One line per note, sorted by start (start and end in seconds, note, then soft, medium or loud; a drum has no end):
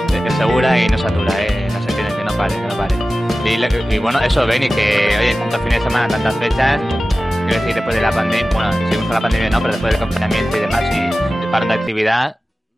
0.00 0.29 F3 medium
0.00 1.46 F4 medium
0.00 0.12 A#4 medium
0.00 0.10 A#4 medium
0.08 0.18 F2 loud
0.08 1.47 F2 medium
0.08 1.10 A4 medium
0.08 0.29 D5 medium
0.08 kick loud
0.08 closed hi-hat loud
0.29 0.48 D3 loud
0.29 1.08 F3 medium
0.29 0.40 C5 medium
0.29 snare medium
0.40 0.50 D5 medium
0.49 0.59 C2 medium
0.49 1.29 A3 medium
0.49 0.69 G4 medium
0.49 high tom medium
0.69 0.79 F3 medium
0.69 0.90 E4 medium
0.69 0.79 A4 medium
0.80 0.89 A#4 medium
0.89 0.98 E2 loud
0.89 1.48 E4 medium
0.89 0.99 A4 medium
0.89 kick loud
0.89 mid tom medium
1.00 1.19 D5 medium
1.09 1.28 F2 medium
1.09 2.07 F3 medium
1.09 floor tom medium
1.19 1.29 C5 medium
1.29 1.50 A3 medium
1.29 1.38 A4 medium
1.29 snare medium
1.39 1.48 D5 medium
1.47 1.68 A#1 medium
1.47 2.89 A#2 medium
1.47 1.59 F4 soft
1.47 1.69 D5 medium
1.47 kick medium
1.47 closed hi-hat medium
1.59 2.90 G4 soft
1.68 1.87 A#2 medium
1.68 2.29 D4 medium
1.68 1.90 C5 medium
1.68 snare soft
1.68 closed hi-hat soft
1.89 2.08 D2 medium
1.89 2.49 F4 soft
1.89 2.08 C5 medium
1.89 1.99 D5 medium
1.89 snare medium
1.89 closed hi-hat medium
2.00 2.10 A4 medium
2.09 2.70 F3 medium
2.09 2.29 A#4 medium
2.09 2.29 D5 medium
2.09 closed hi-hat soft
2.28 2.50 A#1 medium
2.28 2.90 D4 soft
2.28 2.51 C5 medium
2.28 2.39 D5 medium
2.28 closed hi-hat medium
2.39 2.50 A4 medium
2.49 2.68 A#2 medium
2.49 3.90 F4 medium
2.49 2.70 A#4 medium
2.49 2.71 A#4 medium
2.49 closed hi-hat medium
2.68 3.49 F3 medium
2.68 2.87 G4 medium
2.68 2.91 D5 medium
2.68 closed hi-hat soft
2.79 2.88 G1 medium
2.87 3.08 A#1 medium
2.87 4.32 A#2 medium
2.87 3.10 D4 soft
2.87 3.65 F4 medium
2.87 3.00 C5 medium
2.87 kick medium
2.87 closed hi-hat medium
3.01 3.10 D5 medium
3.09 3.28 A#2 medium
3.09 3.30 D4 medium
3.09 3.21 C5 medium
3.09 closed hi-hat medium
3.21 3.30 A#4 medium
3.29 3.49 D2 medium
3.29 3.70 D4 soft
3.29 3.40 D5 medium
3.29 snare medium
3.29 closed hi-hat medium
3.40 3.50 C5 medium
3.50 4.10 F3 medium
3.50 3.60 A#4 medium
3.50 closed hi-hat medium
3.60 3.70 A4 medium
3.70 3.92 A#1 medium
3.70 4.51 D4 medium
3.70 3.80 A#4 medium
3.70 kick medium
3.70 closed hi-hat medium
3.80 4.01 D5 medium
3.90 4.09 A#2 medium
3.90 4.33 F4 medium
3.90 kick medium
3.90 closed hi-hat medium
4.01 4.11 A#4 medium
4.10 4.91 F3 medium
4.10 4.20 C5 medium
4.10 closed hi-hat medium
4.19 4.29 G1 medium
4.19 4.31 A#4 medium
4.30 4.47 A#1 medium
4.30 5.68 A#2 medium
4.30 4.41 F4 medium
4.30 4.51 D5 medium
4.30 kick medium
4.30 closed hi-hat medium
4.41 5.69 G4 medium
4.48 4.68 A#2 medium
4.48 5.10 D4 medium
4.48 4.71 C5 medium
4.48 closed hi-hat soft
4.69 4.88 D2 medium
4.69 5.30 F4 soft
4.69 4.92 C5 medium
4.69 4.81 D5 medium
4.69 snare medium
4.69 closed hi-hat medium
4.81 4.91 A4 medium
4.90 5.48 F3 medium
4.90 5.12 A#4 medium
4.90 5.12 D5 medium
4.90 closed hi-hat medium
5.09 5.30 A#1 medium
5.09 5.69 D4 medium
5.09 5.51 C5 medium
5.09 5.21 D5 medium
5.09 closed hi-hat medium
5.21 5.31 A4 medium
5.29 5.48 A#2 medium
5.29 5.69 F4 medium
5.29 5.51 A#4 medium
5.29 closed hi-hat medium
5.49 6.30 F3 medium
5.49 5.70 A#4 medium
5.49 5.71 D5 medium
5.49 closed hi-hat soft
5.60 5.69 G1 medium
5.69 5.89 A#1 medium
5.69 6.49 A#2 medium
5.69 5.79 F4 medium
5.69 6.09 A#4 medium
5.69 5.81 C5 medium
5.69 kick medium
5.69 closed hi-hat medium
5.79 7.11 G4 medium
5.79 5.91 D5 medium
5.90 6.10 A#2 medium
5.90 7.08 D4 medium
5.90 6.01 C5 medium
5.90 snare soft
5.90 closed hi-hat medium
6.00 6.11 A#4 medium
6.10 6.30 D2 medium
6.10 7.15 F4 medium
6.10 6.54 A4 medium
6.10 6.20 D5 medium
6.10 snare medium
6.10 closed hi-hat medium
6.21 6.31 C5 medium
6.30 7.70 F3 medium
6.30 6.41 A#4 medium
6.30 closed hi-hat medium
6.41 6.51 A4 medium
6.50 6.74 A#1 medium
6.50 6.70 A#2 medium
6.50 6.97 G4 medium
6.50 6.60 A#4 medium
6.50 kick medium
6.50 snare soft
6.61 6.81 D5 medium
6.70 6.91 A2 soft
6.70 6.90 A#2 medium
6.70 mid tom medium
6.81 6.90 A#4 medium
6.90 7.11 G2 medium
6.90 7.00 C5 medium
6.90 floor tom medium
7.00 7.10 G1 medium
7.00 7.10 A#4 medium
7.10 7.30 F1 medium
7.10 8.50 F2 medium
7.10 8.50 G4 medium
7.10 7.31 D5 medium
7.10 kick medium
7.10 closed hi-hat medium
7.15 7.51 A4 medium
7.31 7.50 F2 medium
7.31 7.91 A3 medium
7.31 7.51 C5 medium
7.31 closed hi-hat medium
7.51 7.70 A1 medium
7.51 8.11 E4 medium
7.51 7.62 D5 medium
7.51 7.90 E5 medium
7.51 snare loud
7.51 closed hi-hat medium
7.61 7.71 G4 medium
7.70 8.31 F3 medium
7.70 7.90 A4 medium
7.70 closed hi-hat medium
7.90 8.12 F1 medium
7.90 8.71 A3 medium
7.90 8.01 C5 medium
7.90 closed hi-hat medium
7.95 8.58 D5 loud
8.00 8.10 G4 medium
8.10 8.30 F2 medium
8.10 8.50 E4 medium
8.10 8.31 A4 medium
8.10 closed hi-hat medium
8.30 9.10 F3 medium
8.30 8.51 D5 medium
8.30 closed hi-hat medium
8.41 8.50 E1 medium
8.51 8.70 F1 loud
8.51 9.92 F2 medium
8.51 8.60 F4 medium
8.51 8.59 C5 medium
8.51 kick medium
8.51 closed hi-hat medium
8.56 9.91 G4 soft
8.56 8.99 C5 medium
8.56 8.70 D5 medium
8.70 8.90 F2 medium
8.70 9.32 A3 medium
8.70 8.81 C5 medium
8.70 closed hi-hat medium
8.81 8.91 A4 medium
8.91 9.10 A1 medium
8.91 9.51 E4 medium
8.91 9.01 D5 medium
8.91 snare medium
8.91 closed hi-hat medium
9.02 9.11 C5 medium
9.10 9.72 F3 medium
9.10 9.21 A#4 medium
9.10 closed hi-hat medium
9.21 9.30 A4 medium
9.30 9.53 F1 medium
9.30 10.12 A3 medium
9.30 9.40 C5 medium
9.30 kick medium
9.30 snare soft
9.30 closed hi-hat medium
9.40 9.61 E5 medium
9.51 9.70 F2 medium
9.51 9.90 E4 medium
9.51 kick medium
9.51 snare soft
9.51 closed hi-hat medium
9.61 9.71 C5 medium
9.71 10.52 F3 medium
9.71 9.81 D5 medium
9.71 snare soft
9.71 closed hi-hat medium
9.81 9.91 E1 medium
9.81 9.90 C5 medium
9.91 10.10 F1 medium
9.91 11.29 F2 medium
9.91 11.31 F4 medium
9.91 10.11 D5 medium
9.91 kick loud
9.91 closed hi-hat medium
10.11 10.29 F2 medium
10.11 10.72 C4 medium
10.11 10.31 C5 medium
10.11 snare soft
10.11 closed hi-hat medium
10.29 10.49 F1 medium
10.29 10.92 D4 medium
10.29 10.52 C5 medium
10.29 10.42 D5 medium
10.29 snare medium
10.29 closed hi-hat medium
10.40 10.51 G4 medium
10.50 11.10 F3 medium
10.50 10.70 A4 medium
10.50 10.71 D5 medium
10.50 closed hi-hat medium
10.70 10.92 F1 medium
10.70 11.51 C4 medium
10.70 10.81 C5 medium
10.70 11.13 F5 medium
10.70 closed hi-hat medium
10.81 10.91 G4 medium
10.91 11.10 F2 medium
10.91 11.71 D4 medium
10.91 11.12 A4 medium
10.91 closed hi-hat medium
11.11 11.87 F3 medium
11.11 11.29 D5 medium
11.11 11.32 D5 medium
11.11 closed hi-hat medium
11.20 11.30 C2 medium
11.29 11.87 F2 medium
11.29 11.87 A4 medium
11.29 11.87 C5 medium
11.29 11.42 C5 medium
11.42 11.52 D5 medium
11.52 11.87 A3 medium
11.52 11.62 C5 medium
11.62 11.72 A#4 medium
11.72 11.81 C4 medium
11.72 11.82 D5 medium
11.81 11.87 D4 soft
11.81 11.87 C5 medium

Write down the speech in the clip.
Es segura y no satura, ¿eh? No sé, que, que no pare, que no pare. Y bueno, eso, Benny, que, oye, tantos fines de semana, tantas fechas, eh, quiero decir, después de la pandemia, bueno, seguimos con la pandemia, ¿no? Pero después del confinamiento y demás y el parón de actividad,